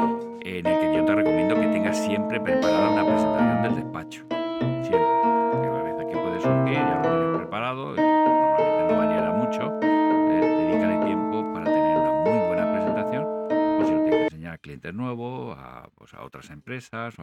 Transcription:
0.02 0.57 F2 medium
0.65 2.47 D#4 medium
0.95 1.49 F2 medium
1.25 3.65 A4 medium
1.55 3.65 A3 medium
1.86 2.40 F2 medium
2.47 2.62 C4 medium
2.62 3.68 D#4 medium
2.78 3.07 G2 medium
3.07 3.38 A2 medium
3.38 3.68 A#2 medium
3.69 4.24 C3 medium
4.31 6.13 E4 medium
4.61 5.15 C3 medium
4.93 7.32 A#4 medium
5.23 7.32 A#3 soft
5.52 6.07 C3 medium
6.14 7.32 E4 medium
6.43 6.74 C3 medium
6.74 7.05 D3 medium
7.04 7.35 E3 medium
7.34 7.90 F2 medium
7.97 9.81 D#4 medium
8.26 8.81 F2 medium
8.58 10.41 A4 medium
8.89 10.72 A3 medium
9.18 9.73 F2 medium
9.82 11.05 D#4 medium
10.10 10.66 F2 medium
10.42 11.69 A4 medium
10.72 11.69 A3 medium
11.02 11.57 F2 medium
11.66 13.50 D#4 medium
11.96 12.50 F2 medium
12.25 14.11 A4 medium
12.57 14.28 A3 soft
12.87 13.42 F2 medium
13.50 14.28 D#4 medium
13.81 14.28 F2 medium
14.12 14.28 A4 medium

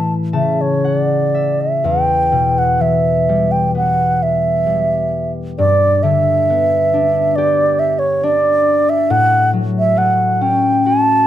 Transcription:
0.00 0.38 A2 soft
0.00 0.38 E3 soft
0.00 2.26 A3 soft
0.00 2.46 E4 soft
0.00 0.14 A5 medium
0.33 1.87 C#3 soft
0.33 0.63 E5 medium
0.33 1.78 A5 medium
0.61 0.86 C#5 medium
0.84 0.97 C#5 soft
0.84 2.45 F#5 soft
0.97 1.63 D5 soft
1.34 3.07 E5 soft
1.61 1.87 E5 medium
1.84 5.62 E2 soft
1.84 2.60 G5 medium
2.32 5.62 B2 soft
2.58 2.83 F#5 medium
2.79 5.62 E3 soft
2.79 3.53 E5 medium
3.29 4.65 G3 soft
3.52 3.74 G5 medium
3.75 6.49 B3 soft
3.75 4.24 F#5 medium
4.23 5.33 E5 medium
4.66 5.62 G3 soft
5.58 9.14 G2 soft
5.58 6.04 D5 medium
6.03 9.14 D3 soft
6.03 7.37 E5 medium
6.50 9.60 B3 soft
6.93 8.23 D4 soft
7.36 9.59 G4 medium
7.36 7.81 D5 medium
7.79 8.00 E5 medium
7.99 8.25 C#5 medium
8.23 10.47 D4 medium
8.23 8.91 D5 medium
8.89 9.12 E5 medium
9.10 11.27 A2 medium
9.10 9.51 F#5 medium
9.53 11.27 F#3 soft
9.79 9.99 E5 medium
9.96 11.27 A3 soft
9.96 10.44 F#5 medium
10.41 11.27 C#4 soft
10.41 10.87 G5 medium
10.86 11.27 F#4 medium
10.86 11.27 A5 medium

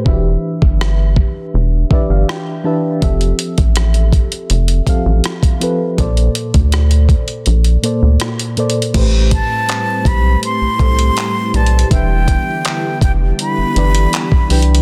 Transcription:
0.05 0.36 E1 loud
0.05 1.09 E3 medium
0.05 1.09 D4 medium
0.05 0.13 F#4 medium
0.05 1.10 B4 medium
0.05 1.10 E5 medium
0.05 kick loud
0.13 1.13 G4 medium
0.62 1.23 G1 medium
0.62 kick medium
0.81 cross-stick loud
1.16 kick loud
1.54 1.85 E1 loud
1.90 2.42 E3 medium
1.90 2.43 D4 medium
1.90 2.43 G4 medium
1.90 2.44 B4 medium
1.90 2.44 D5 medium
1.90 2.09 E5 medium
1.90 kick medium
2.09 2.25 G1 medium
2.09 2.27 F5 medium
2.29 2.63 G5 medium
2.29 cross-stick loud
2.64 2.90 E3 medium
2.64 2.91 D4 medium
2.64 2.91 G4 medium
2.64 2.91 B4 medium
2.64 2.92 E5 medium
2.64 3.00 A5 medium
3.01 3.33 F1 loud
3.01 4.05 F3 medium
3.01 4.05 C4 medium
3.01 4.06 G4 medium
3.01 4.06 A4 medium
3.01 4.06 E5 medium
3.01 kick loud
3.01 closed hi-hat medium
3.21 closed hi-hat soft
3.39 closed hi-hat medium
3.58 4.19 A1 medium
3.58 kick medium
3.58 closed hi-hat soft
3.76 cross-stick loud
3.76 closed hi-hat medium
3.94 closed hi-hat soft
4.13 kick loud
4.13 closed hi-hat medium
4.32 closed hi-hat soft
4.50 4.81 F1 loud
4.50 closed hi-hat medium
4.68 closed hi-hat soft
4.86 5.38 F3 medium
4.86 5.39 C4 medium
4.86 5.39 G4 medium
4.86 5.40 A4 medium
4.86 5.40 F5 medium
4.86 kick medium
4.86 closed hi-hat medium
5.05 5.21 A1 medium
5.24 cross-stick loud
5.24 closed hi-hat medium
5.43 kick medium
5.43 closed hi-hat soft
5.60 5.87 F3 medium
5.60 5.87 C4 medium
5.60 5.87 G4 medium
5.60 5.88 A4 medium
5.60 5.88 B4 medium
5.60 closed hi-hat medium
5.97 6.29 A#1 loud
5.97 7.01 A#2 medium
5.97 7.02 A#3 medium
5.97 7.02 A4 medium
5.97 7.03 C5 medium
5.97 7.03 D5 medium
5.97 kick loud
5.97 closed hi-hat medium
6.17 closed hi-hat soft
6.35 closed hi-hat medium
6.54 7.16 D2 loud
6.54 kick medium
6.54 closed hi-hat soft
6.72 cross-stick loud
6.72 closed hi-hat medium
6.91 closed hi-hat soft
7.09 kick medium
7.09 closed hi-hat soft
7.28 closed hi-hat soft
7.46 7.77 A#1 medium
7.46 closed hi-hat medium
7.64 closed hi-hat soft
7.82 8.35 A#2 medium
7.82 8.35 A#3 medium
7.82 8.36 A4 medium
7.82 8.36 C5 medium
7.82 8.36 D5 medium
7.82 closed hi-hat medium
8.02 8.17 D2 medium
8.20 cross-stick loud
8.20 closed hi-hat medium
8.39 closed hi-hat soft
8.57 8.83 A#2 medium
8.57 8.83 A#3 medium
8.57 8.84 A4 medium
8.57 8.84 C5 medium
8.57 8.85 D5 medium
8.57 closed hi-hat soft
8.70 closed hi-hat soft
8.82 closed hi-hat medium
8.94 9.41 A1 loud
8.94 9.98 A2 medium
8.94 14.81 G3 medium
8.94 11.88 A3 medium
8.94 9.98 A3 medium
8.94 11.88 C4 medium
8.94 14.81 E4 medium
8.94 14.81 G4 medium
8.94 9.98 G4 medium
8.94 9.99 B4 medium
8.94 9.99 C5 medium
8.94 kick loud
8.94 closed hi-hat medium
8.94 crash medium
9.31 10.09 A5 medium
9.31 kick medium
9.31 closed hi-hat medium
9.69 clap loud
9.69 closed hi-hat medium
10.05 10.36 B1 medium
10.05 10.44 B5 loud
10.05 kick loud
10.05 closed hi-hat medium
10.43 11.57 C6 loud
10.43 closed hi-hat medium
10.61 10.69 C2 soft
10.79 11.10 C2 loud
10.79 11.31 A2 medium
10.79 11.31 A3 medium
10.79 11.32 G4 medium
10.79 11.32 A4 medium
10.79 11.33 C5 medium
10.79 kick loud
10.79 closed hi-hat soft
10.99 closed hi-hat medium
11.17 clap loud
11.17 closed hi-hat medium
11.53 11.85 B1 loud
11.53 11.79 A2 medium
11.53 11.80 A3 medium
11.53 11.80 G4 medium
11.53 11.80 B4 medium
11.53 11.81 D5 medium
11.53 11.92 A5 medium
11.53 closed hi-hat soft
11.66 closed hi-hat soft
11.79 closed hi-hat medium
11.90 12.37 E1 medium
11.90 14.81 D3 medium
11.90 12.94 E3 medium
11.90 14.81 B3 medium
11.90 12.94 D4 medium
11.90 12.95 G4 medium
11.90 12.95 B4 medium
11.90 12.95 E5 medium
11.90 12.99 G5 medium
11.90 kick loud
11.90 closed hi-hat medium
12.28 kick medium
12.28 closed hi-hat medium
12.65 clap loud
12.65 closed hi-hat medium
13.01 13.32 F1 medium
13.01 13.12 G5 medium
13.01 kick medium
13.01 closed hi-hat medium
13.39 14.47 B5 medium
13.39 closed hi-hat medium
13.58 13.65 G1 soft
13.75 14.07 G1 loud
13.75 14.27 E3 medium
13.75 14.28 D4 medium
13.75 14.28 G4 medium
13.75 14.29 B4 medium
13.75 14.29 D5 medium
13.75 closed hi-hat soft
13.95 closed hi-hat medium
14.13 clap loud
14.13 closed hi-hat medium
14.32 kick medium
14.49 14.81 C2 loud
14.49 14.76 E3 medium
14.49 14.76 D4 medium
14.49 14.76 G4 medium
14.49 14.77 B4 medium
14.49 14.77 G5 medium
14.49 closed hi-hat soft
14.49 open hi-hat medium
14.62 closed hi-hat soft
14.75 closed hi-hat medium

